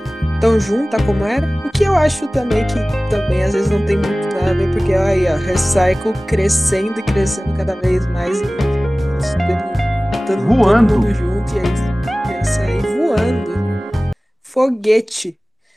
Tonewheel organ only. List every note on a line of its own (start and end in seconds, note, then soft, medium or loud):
0.00 1.70 G#3 medium
0.00 1.70 C4 medium
0.00 1.71 D#4 medium
0.00 1.71 G5 medium
1.74 7.80 G#3 medium
1.74 7.80 C4 medium
1.74 7.80 D#4 medium
1.74 7.81 G5 medium
7.83 13.89 G#3 medium
7.83 13.90 C4 medium
7.83 13.90 C#4 medium
7.83 13.90 F4 medium
13.92 14.13 G#3 medium
13.92 14.13 C4 medium
13.92 14.13 D#4 medium
13.92 14.13 G5 medium